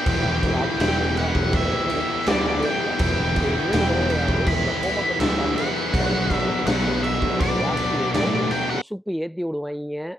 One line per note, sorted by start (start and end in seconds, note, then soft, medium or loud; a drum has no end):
0.00 0.80 G5 loud
0.06 0.23 E1 medium
0.06 0.42 E3 loud
0.06 0.28 B3 loud
0.06 0.26 E4 loud
0.06 0.24 G4 loud
0.06 kick loud
0.06 crash medium
0.24 0.58 E1 medium
0.24 0.45 E4 medium
0.24 0.46 G4 medium
0.28 0.44 B3 medium
0.43 0.78 E3 medium
0.43 0.79 B3 medium
0.43 0.81 E4 medium
0.43 0.81 G4 medium
0.43 kick medium
0.43 crash medium
0.60 0.79 B3 medium
0.60 0.79 E4 medium
0.60 0.80 G4 medium
0.78 1.30 E1 loud
0.78 1.16 E3 loud
0.78 1.16 B3 medium
0.78 1.16 E4 medium
0.78 1.17 G4 loud
0.78 1.17 G5 medium
0.78 snare loud
0.78 crash medium
1.15 1.70 E3 medium
1.15 1.36 B3 medium
1.15 1.34 E4 medium
1.15 1.32 G4 medium
1.15 1.55 F#5 loud
1.15 muted distorted electric guitar stroke soft
1.15 crash medium
1.34 1.69 E1 medium
1.34 1.74 B3 medium
1.34 1.71 E4 medium
1.34 1.69 G4 medium
1.34 kick medium
1.53 2.30 E5 loud
1.53 kick loud
1.53 crash medium
1.70 1.90 B3 medium
1.70 1.90 E4 medium
1.70 1.90 G4 medium
1.89 2.23 E3 medium
1.89 2.26 B3 medium
1.89 2.26 E4 medium
1.89 2.26 G4 medium
1.89 crash medium
2.07 2.27 B3 medium
2.07 2.27 E4 medium
2.07 2.28 G4 medium
2.25 2.60 D2 medium
2.25 2.61 E3 medium
2.25 2.46 B3 loud
2.25 2.44 E4 loud
2.25 2.42 G4 loud
2.25 2.65 D5 medium
2.25 snare loud
2.25 crash medium
2.43 2.63 B3 medium
2.43 2.63 E4 medium
2.43 2.64 G4 medium
2.62 2.98 E3 medium
2.62 2.83 B3 medium
2.62 2.81 E4 medium
2.62 2.80 G4 medium
2.62 3.71 G5 loud
2.62 crash medium
2.81 3.00 B3 medium
2.81 3.00 E4 medium
2.81 3.00 G4 medium
2.99 3.16 E1 loud
2.99 3.34 E3 loud
2.99 3.20 B3 loud
2.99 3.18 E4 loud
2.99 3.16 G4 loud
2.99 kick loud
2.99 crash medium
3.17 3.52 E1 medium
3.17 3.36 B3 medium
3.17 3.37 E4 medium
3.17 3.38 G4 medium
3.36 3.70 E3 medium
3.36 3.73 B3 medium
3.36 3.73 E4 medium
3.36 3.74 G4 medium
3.36 kick medium
3.36 crash medium
3.55 3.73 B3 medium
3.55 3.74 E4 medium
3.55 3.75 G4 medium
3.72 4.24 E1 loud
3.72 4.09 E3 medium
3.72 4.10 B3 loud
3.72 4.10 E4 loud
3.72 4.10 G4 loud
3.72 4.48 G5 loud
3.72 snare loud
3.72 crash medium
4.09 4.64 E3 medium
4.09 4.30 B3 medium
4.09 4.28 E4 medium
4.09 4.26 G4 medium
4.09 muted distorted electric guitar stroke soft
4.09 crash medium
4.28 4.62 E1 medium
4.28 4.65 E4 medium
4.28 4.64 G4 medium
4.28 kick medium
4.32 4.68 B3 medium
4.47 5.23 B5 loud
4.47 kick loud
4.47 crash medium
4.65 4.85 B3 medium
4.65 4.85 E4 medium
4.65 4.86 G4 medium
4.83 5.17 E3 medium
4.83 5.19 B3 medium
4.83 5.20 E4 medium
4.83 crash medium
4.87 5.21 G4 medium
5.00 5.21 B3 medium
5.00 5.21 E4 medium
5.00 5.22 G4 medium
5.19 5.54 D2 medium
5.19 5.54 E3 loud
5.19 5.42 B3 loud
5.19 5.39 E4 loud
5.19 5.37 G4 loud
5.19 5.54 E5 loud
5.19 snare loud
5.19 crash medium
5.38 5.57 E4 medium
5.38 5.58 G4 medium
5.42 5.57 B3 medium
5.55 5.91 E3 medium
5.55 5.78 B3 medium
5.55 5.76 E4 medium
5.55 5.74 G4 medium
5.55 6.35 F#5 loud
5.55 crash medium
5.75 5.94 B3 medium
5.75 5.92 E4 medium
5.75 5.91 G4 medium
5.92 6.10 B1 medium
5.92 6.48 B2 medium
5.92 6.28 F#3 loud
5.92 6.13 B3 loud
5.92 6.11 D4 loud
5.92 kick loud
5.92 crash medium
5.97 6.09 F#4 loud
6.10 6.45 B1 loud
6.10 6.30 D4 medium
6.10 6.31 F#4 medium
6.14 6.29 B3 medium
6.30 6.66 F#3 medium
6.30 6.67 B3 medium
6.30 6.67 D4 medium
6.30 6.69 F#4 medium
6.30 kick medium
6.30 crash medium
6.35 6.66 E5 loud
6.49 6.67 B3 medium
6.49 6.68 D4 medium
6.49 6.69 F#4 medium
6.66 7.18 B1 loud
6.66 7.40 B2 medium
6.66 7.03 F#3 medium
6.66 7.03 B3 medium
6.66 7.04 D4 medium
6.66 7.04 F#4 loud
6.66 7.03 F#5 loud
6.66 snare loud
6.66 crash medium
7.03 7.59 F#3 medium
7.03 7.24 B3 medium
7.03 7.23 D4 medium
7.03 7.21 F#4 medium
7.03 7.41 E5 loud
7.03 muted distorted electric guitar stroke soft
7.03 crash medium
7.21 7.56 B1 medium
7.21 7.61 B3 medium
7.21 7.60 D4 medium
7.21 7.58 F#4 medium
7.21 kick medium
7.39 8.09 D5 medium
7.39 kick loud
7.39 crash medium
7.60 7.77 B3 medium
7.60 7.77 D4 medium
7.60 7.79 F#4 medium
7.77 8.12 F#3 medium
7.77 8.13 B3 medium
7.77 8.14 D4 medium
7.77 8.15 F#4 medium
7.77 crash medium
7.95 8.14 B3 medium
7.95 8.15 D4 medium
7.95 8.16 F#4 medium
8.12 8.48 A2 medium
8.12 8.68 B2 medium
8.12 8.47 F#3 loud
8.12 8.34 B3 loud
8.12 8.32 D4 loud
8.12 8.52 D5 medium
8.12 snare loud
8.12 crash medium
8.16 8.30 F#4 loud
8.31 8.50 B3 medium
8.31 8.50 D4 medium
8.31 8.51 F#4 medium
8.49 8.82 F#3 medium
8.49 8.70 B3 medium
8.49 8.68 D4 medium
8.49 8.65 F#4 medium
8.49 8.70 G5 loud
8.49 crash medium
8.67 8.82 D4 medium
8.67 8.82 F#4 medium
8.67 8.82 F#5 medium
8.71 8.82 B3 medium